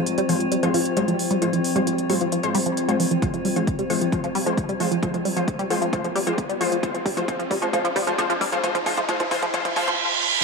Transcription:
Already playing: F3 C4
0.06 closed hi-hat
0.18 G3, closed hi-hat
0.29 F3 G#3 F4 C5, open hi-hat
0.40 closed hi-hat
0.52 G3, closed hi-hat
0.63 F3 G#3 F4 C5, closed hi-hat
0.74 F3, open hi-hat
0.86 closed hi-hat
0.97 G3 G#3 F4 C5, closed hi-hat
1.08 F3, closed hi-hat
1.19 open hi-hat
1.31 G3, closed hi-hat
1.42 F3 G#3 F4 C5, closed hi-hat
1.53 F3, closed hi-hat
1.64 open hi-hat
1.76 G3 G#3 F4 C5, closed hi-hat
1.87 F3, closed hi-hat
1.98 closed hi-hat
2.10 G3 G#3 F4 C5, open hi-hat
2.21 F3, closed hi-hat
2.32 F3, closed hi-hat
2.43 G#3 F4 C5, closed hi-hat
2.55 G3, open hi-hat
2.66 F3, closed hi-hat
2.77 closed hi-hat
2.88 G3 G#3 F4 C5, closed hi-hat
3.00 F3, open hi-hat
3.11 F3, closed hi-hat
3.22 F3 G#3 F4 C5, kick, closed hi-hat, riser
3.34 F3, closed hi-hat
3.45 G3, open hi-hat
3.56 F3 G#3 F4 C5, closed hi-hat
3.67 kick, closed hi-hat
3.79 G3, closed hi-hat
3.90 F3 G#3 F4 C5, open hi-hat
4.01 F3, closed hi-hat
4.12 F3 G#3 F4 C5, kick, closed hi-hat
4.24 F3, closed hi-hat
4.35 G3, open hi-hat
4.46 F3 G#3 F4 C5, closed hi-hat
4.58 kick, closed hi-hat
4.69 G3, closed hi-hat
4.80 F3 G#3 F4 C5, open hi-hat
4.92 F3, closed hi-hat
5.03 F3 G#3 F4 C5, kick, closed hi-hat
5.14 F3, closed hi-hat
5.25 G3, open hi-hat
5.37 F3 G#3 F4 C5, closed hi-hat
5.48 kick, closed hi-hat
5.59 G3, closed hi-hat
5.70 F3 G#3 F4 C5, open hi-hat
5.82 F3, closed hi-hat
5.93 F3 G#3 F4 C5, kick, closed hi-hat
6.04 F3, closed hi-hat
6.16 G3, open hi-hat
6.27 F3 G#3 F4 C5, closed hi-hat
6.38 kick, closed hi-hat
6.49 G3, closed hi-hat
6.60 F3 G#3 F4 C5, open hi-hat
6.72 F3, closed hi-hat
6.83 F3 G#3 F4 C5, kick, closed hi-hat
6.94 F3, closed hi-hat
7.05 G3, kick, open hi-hat
7.17 F3 G#3 F4 C5, closed hi-hat
7.28 F3 G#3 F4 C5, kick, closed hi-hat
7.39 F3, closed hi-hat
7.51 G3, kick, open hi-hat
7.62 F3 G#3 F4 C5, closed hi-hat
7.73 F3 G#3 F4 C5, kick, closed hi-hat
7.84 F3, closed hi-hat
7.96 G3, kick, open hi-hat
8.07 F3 G#3 F4 C5, closed hi-hat
8.18 F3 G#3 F4 C5, kick, closed hi-hat
8.30 F3, closed hi-hat
8.41 G3, kick, open hi-hat
8.52 F3 G#3 F4 C5, closed hi-hat
8.63 F3 G#3 F4 C5, kick, closed hi-hat
8.75 F3, kick, closed hi-hat
8.86 F3 G#3 F4 C5, kick, open hi-hat
8.97 F3, kick, closed hi-hat
9.09 F3 G#3 F4 C5, kick, closed hi-hat
9.20 F3, kick, closed hi-hat
9.31 F3 G#3 F4 C5, kick, open hi-hat
9.43 F3, kick, closed hi-hat
9.54 F3 G#3 F4 C5, kick, closed hi-hat, reverse cymbal
9.65 F3, kick, closed hi-hat
9.76 F3 G#3 F4 C5, kick, open hi-hat
9.88 F3, kick, closed hi-hat

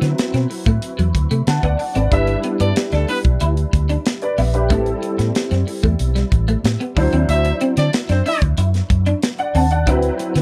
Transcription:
Already playing: F#3 C4 E4 B4
0.01 D3 B3, snare, closed hi-hat
0.18 snare, closed hi-hat
0.34 B2 C4, snare, closed hi-hat
0.50 muted clean electric guitar stroke, open hi-hat
0.66 A2 A3, kick, closed hi-hat
0.82 closed hi-hat
0.99 E2 F#3, closed hi-hat
1.14 D2, muted clean electric guitar stroke, kick, closed hi-hat
1.31 C3 A3, closed hi-hat
1.47 D3 F#5 A5, snare, closed hi-hat
1.63 D2 B3 D5 F#5, kick, closed hi-hat
1.79 muted clean electric guitar stroke, open hi-hat
1.95 G#1 C4 B4 D5, closed hi-hat
2.11 G1 G3 D4 E4 B4 E5, kick, closed hi-hat
2.27 muted clean electric guitar stroke, closed hi-hat
2.43 B3, closed hi-hat
2.60 G2 B3 D4 D5, closed hi-hat
2.76 muted clean electric guitar stroke, snare, closed hi-hat
2.92 D2 A3 D4 A4, snare, closed hi-hat
3.08 B3 D4 B4, open hi-hat
3.24 B1, kick, closed hi-hat
3.40 D2 E4, closed hi-hat
3.57 closed hi-hat
3.73 D2, muted clean electric guitar stroke, kick, closed hi-hat
3.89 D4, closed hi-hat
4.06 snare, closed hi-hat
4.22 B4 D5, closed hi-hat
4.38 A#1 B3 E5, open hi-hat
4.54 G4 B4, closed hi-hat
4.69 A1 G3 A3 C4 E4 A4, kick, closed hi-hat
4.86 closed hi-hat
5.02 muted clean electric guitar stroke, closed hi-hat
5.18 A2 B3, snare, closed hi-hat
5.35 snare, closed hi-hat
5.51 F#2 C4, snare, closed hi-hat
5.67 muted clean electric guitar stroke, open hi-hat
5.83 E2 A3, kick
5.99 B1, closed hi-hat
6.15 G3, snare, closed hi-hat
6.32 A1, muted clean electric guitar stroke, kick, closed hi-hat
6.48 A3, closed hi-hat
6.64 A2, snare, closed hi-hat
6.80 B3, closed hi-hat
6.96 D2 F#3 D4 E4 C5, muted clean electric guitar stroke, kick, open hi-hat
7.13 D#2 C4, closed hi-hat
7.29 D2 E4 E5, closed hi-hat
7.45 muted clean electric guitar stroke, closed hi-hat
7.61 C4, closed hi-hat
7.77 D3 C4 D4 D5, snare, closed hi-hat
7.93 muted clean electric guitar stroke, snare, closed hi-hat
8.09 F#2 C4 D4 C5, snare, closed hi-hat
8.26 D4 E4 E5, open hi-hat
8.42 D2, kick, closed hi-hat
8.57 F#2 E4, closed hi-hat
8.74 snare, closed hi-hat
8.90 F#2, muted clean electric guitar stroke, kick, closed hi-hat
9.06 D4, closed hi-hat
9.22 snare, closed hi-hat
9.38 D5 F#5, closed hi-hat
9.55 D#2 C4 F#5 A5, open hi-hat
9.71 D5 F#5, closed hi-hat
9.86 D2 F#3 C4 D4 E4 B4, kick, closed hi-hat
10.03 closed hi-hat
10.19 muted clean electric guitar stroke, closed hi-hat
10.35 D3 B3, snare, closed hi-hat

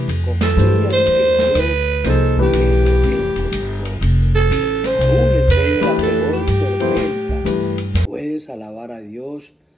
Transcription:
0.08 F2, ride
0.41 A4, snare, ride
0.57 G2 E3 A3 D4 G4 C5, hi-hat pedal
0.90 C5, ride
1.06 E2, ride
1.39 snare
1.55 D2, hi-hat pedal, ride
1.60 B4
2.04 C2 F3 A#3 D#4 G#4 C5, snare, ride
2.09 A4
2.37 E3 A3 D4 G4 B4, kick
2.43 G4
2.53 B1, hi-hat pedal, ride
2.86 ride
3.03 A1, ride
3.19 F1
3.36 E1, ride
3.52 G1, hi-hat pedal, ride
3.85 ride
4.01 F1, ride
4.35 A4
4.50 A1, hi-hat pedal, ride
4.84 C5, snare, ride
4.99 C2, ride
5.48 E2 B4, hi-hat pedal, ride
5.80 E3 A3 D4 G4 B4, muted upright bass stroke, ride
5.98 F2, ride
6.02 A4
6.33 G4
6.47 G2, hi-hat pedal, ride
6.80 F3 B3 E4 A4 C5, ride
6.96 A2, snare, ride
7.29 kick
7.45 G2 E3 A3 D4 G4 B4, hi-hat pedal, ride
7.78 ride
7.94 F2, snare, ride

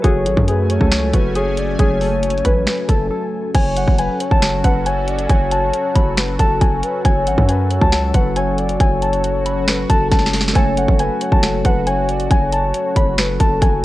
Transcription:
Already playing: F#3 B4
0.02 F#1 A3 C#4 F#4 G#4 C#5 G#5, kick, closed hi-hat
0.26 G#1 F#4, closed hi-hat
0.37 F#2, kick
0.48 G#4 B4, closed hi-hat
0.70 C#5, closed hi-hat
0.81 C#2 A4, kick
0.92 finger snap, snare, closed hi-hat
1.14 F#1 F#4 B4, kick, closed hi-hat
1.36 G#4 C#5, closed hi-hat
1.57 D5, closed hi-hat
1.79 F#1 G#4 C#5, kick, closed hi-hat
2.01 A4, open hi-hat
2.23 closed hi-hat
2.30 closed hi-hat
2.38 closed hi-hat
2.45 A1 B4, kick, closed hi-hat
2.67 B4, finger snap, snare, closed hi-hat
2.88 F#1 A4, kick, closed hi-hat
3.10 A4
3.54 F#1 F#3 C#4 F#4 A4 C#5 G#5, kick, closed hi-hat, crash
3.76 F#5, closed hi-hat
3.87 F#1, kick
3.98 B4 G#5, closed hi-hat
4.20 C#5, closed hi-hat
4.31 F#1 A5, kick
4.42 finger snap, snare, closed hi-hat
4.64 F#1 B4 F#5, kick, closed hi-hat
4.86 C#5 G#5, closed hi-hat
5.08 D5, closed hi-hat
5.19 closed hi-hat
5.30 F#1 C#5 G#5, kick, closed hi-hat
5.52 A5, closed hi-hat
5.74 closed hi-hat
5.95 F#1 B5, kick, closed hi-hat
6.17 B4, finger snap, snare, closed hi-hat
6.39 F#1 A4 A5, kick, closed hi-hat
6.61 F#1 G#5, kick, closed hi-hat
6.83 B4, closed hi-hat
7.05 F#1 C#5 G#5, kick, closed hi-hat
7.27 G#1 F#5, closed hi-hat
7.38 F#2, kick
7.49 B4 G#5, closed hi-hat
7.70 C#5, closed hi-hat
7.81 C#2 A5, kick
7.92 finger snap, snare, closed hi-hat
8.14 F#1 B4 F#5, kick, closed hi-hat
8.36 C#5 G#5, closed hi-hat
8.58 D5, closed hi-hat
8.69 closed hi-hat
8.80 F#1 F#4 C#5 G#5, kick, closed hi-hat
9.02 A5, closed hi-hat
9.13 closed hi-hat
9.24 closed hi-hat
9.46 B5, closed hi-hat
9.68 B4, finger snap, snare, closed hi-hat
9.89 F#1 A4 A5, kick, closed hi-hat
10.11 F#1 A5, kick, snare, closed hi-hat
10.19 snare
10.26 snare
10.33 snare, open hi-hat
10.41 snare
10.48 snare
10.53 F#1 A3 F#4 A4 C#5 G#5, kick, closed hi-hat
10.77 F#5, closed hi-hat
10.88 F#1, kick
10.99 B4 G#5, closed hi-hat
11.21 C#5, closed hi-hat
11.32 F#1 A5, kick
11.43 finger snap, snare, closed hi-hat
11.65 F#1 B4 F#5, kick, closed hi-hat
11.86 C#5 G#5, closed hi-hat
12.09 D5, closed hi-hat
12.20 closed hi-hat
12.30 F#1 C#5 G#5, kick, closed hi-hat
12.52 A5, closed hi-hat
12.74 closed hi-hat
12.96 F#1 B5, kick, closed hi-hat
13.18 B4, finger snap, snare, closed hi-hat
13.40 F#1 A4 A5, kick, closed hi-hat
13.61 F#1 G#5, kick, closed hi-hat

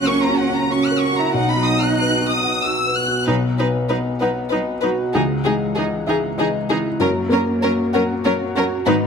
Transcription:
Already playing: C#2 F#3 A#3 C#4 F#4 F#5
0.06 A#4 C#6
0.22 A#5
0.29 F#4
0.39 F#5
0.50 F#5 A#5
0.70 C#4 F#4 C#6
0.85 F#6
0.91 A#4
0.99 C#6
1.13 F#4 A#5
1.19 E4
1.34 B1 B3 D#4 F#5
1.49 B5
1.56 F#3
1.64 D#6
1.78 F#4 F#6
1.96 F#6
2.01 B4
2.22 F#4
2.31 D#6
2.44 F#5
2.62 F#4 E6
2.87 B4
2.95 F#6
3.08 F#4
3.26 B1 F#3 B3 D#4 F#4 B4 F#5
3.58 F#3 B3 D#4 B4
3.89 F#3 D#4 B4 D#5
4.20 F#3 D#4 B4 F#5
4.50 F#3 D#4 B4 D#5
4.81 F#3 D#4 F#4 B4
5.14 C#2 E3 G#3 D#4 G#4
5.44 E3 G#3 D#4 G#4
5.76 E3 D#4 G#4 D#5
6.07 E3 D#4 G#4 E5
6.38 E3 D#4 G#4 D#5
6.69 E3 D#4 E4 G#4
7.00 F#2 F#3 A#3 C#4 F#4 A#4 C#5
7.29 F#3 A#3 C#4 A#4
7.61 F#3 C#4 A#4 C#5
7.93 F#3 C#4 A#4 F#5
8.25 F#3 C#4 A#4 C#5
8.55 F#3 C#4 F#4 A#4
8.86 G#2 D#3 B3 D#4 B4

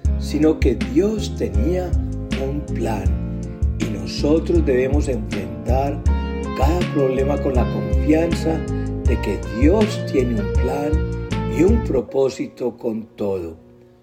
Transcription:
0.05 C#2 C#3 F3 G#3 C4, kick, closed hi-hat
0.42 F3 G#3 C4, closed hi-hat
0.62 C2, kick, closed hi-hat
0.79 F3 G#3 C4, snare, closed hi-hat
0.99 closed hi-hat
1.17 D#2 F3 G#3 C4, closed hi-hat
1.37 closed hi-hat
1.54 C#2 C#3 F3 G#3 C4, kick, closed hi-hat
1.92 G#1 F3 G#3 C4, kick, closed hi-hat
2.12 closed hi-hat
2.30 C2 F3 G#3 C4, snare, closed hi-hat
2.67 A#1 F3 G#3 C4, closed hi-hat
2.86 closed hi-hat
3.05 A#1 A#2 F3 A3 D4, kick, closed hi-hat
3.43 F3 A3 D4, closed hi-hat
3.62 A1, kick, closed hi-hat
3.81 F3 A3 D4, snare, closed hi-hat
3.99 closed hi-hat
4.18 C2 F3 A3 D4, closed hi-hat
4.37 closed hi-hat
4.55 A#2 F3 A3 D4, kick, closed hi-hat
4.92 A#1 F3 A3 D4, kick, closed hi-hat
5.13 closed hi-hat
5.30 F1 A#2 F3 A3 D4, snare, closed hi-hat
5.68 A1 F3 A3 D4, kick, closed hi-hat
5.87 closed hi-hat
6.05 C#2 C#3 F3 G#3 C4 A#4, kick, closed hi-hat
6.43 F3 G#3 C4 C5, closed hi-hat
6.62 C#2, kick, closed hi-hat
6.80 C#3 F3 G#3 C#5, snare, closed hi-hat
6.99 closed hi-hat
7.18 C#2 F3 G#3, closed hi-hat
7.37 closed hi-hat
7.55 C#3 F3 G#3 C4 C5, kick, closed hi-hat
7.93 C#2 F3 G#3 C4, kick, closed hi-hat
8.13 closed hi-hat
8.30 C#2 C#3 F3 G#3 C4 G#4, snare, closed hi-hat
8.67 G#1 F3 G#3 C4, closed hi-hat
8.86 closed hi-hat
9.05 A#1 A#2 F3 D4 A#4, kick, closed hi-hat
9.43 F3 A3 D4 C5, closed hi-hat
9.62 A#1, kick, closed hi-hat
9.80 A#2 F3 A3 D4 D5, snare, closed hi-hat
9.99 closed hi-hat
10.17 A#1 F3 A3 D4, closed hi-hat
10.37 A#4, closed hi-hat
10.55 A#2 F3 D4 A#4, kick, closed hi-hat
10.92 A#1 F3 D4, kick, closed hi-hat
11.12 closed hi-hat
11.30 A1 F3 A3 D4 A4, snare, closed hi-hat
11.67 A#1 F3 A3 D4, kick, closed hi-hat
11.86 closed hi-hat

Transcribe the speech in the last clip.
sino que Dios tenía un plan y nosotros debemos enfrentar cada problema con la confianza de que Dios tiene un plan y un propósito con todo.